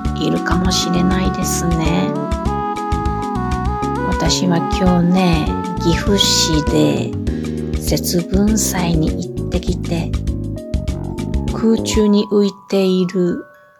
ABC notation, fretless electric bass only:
X:1
M:4/4
L:1/16
Q:"Swing 16ths" 1/4=100
K:Dlyd
V:1 name="Fretless electric bass" clef=bass
D,, z2 A,,, A,,, z C,,3 D,,2 z D,3 z | C,, z2 G,,, G,,, z B,,,3 C,,2 z C,3 z | B,,, z2 F,, F,, z B,,,2 ^A,,, A,,,2 z ^A,,3 z | [K:Ebdor] E,,6- E,, C,, C,,2 E,, G,,2 z A,,, z |
A,,,6- A,,, G,,, G,,,2 A,,, D,,2 z A,, z |]